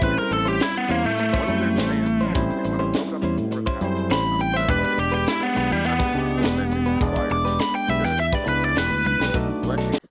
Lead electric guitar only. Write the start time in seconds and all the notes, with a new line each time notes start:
0.03 B4
0.19 A#4
0.33 A4
0.48 G4
0.62 E4
0.77 B3
0.91 A#3
1.06 A3
1.20 A3
4.12 B5
4.41 G5
4.56 E5
4.70 B4
4.85 B4
4.99 G4
5.14 G4
5.28 E4
5.43 B3
5.57 B3
5.72 G3
5.86 B3
7.32 D6
7.61 B5
7.75 G5
7.89 E5
8.05 G5
8.20 E5
8.35 D5
8.48 B4
8.64 D5
8.78 B4
9.07 B4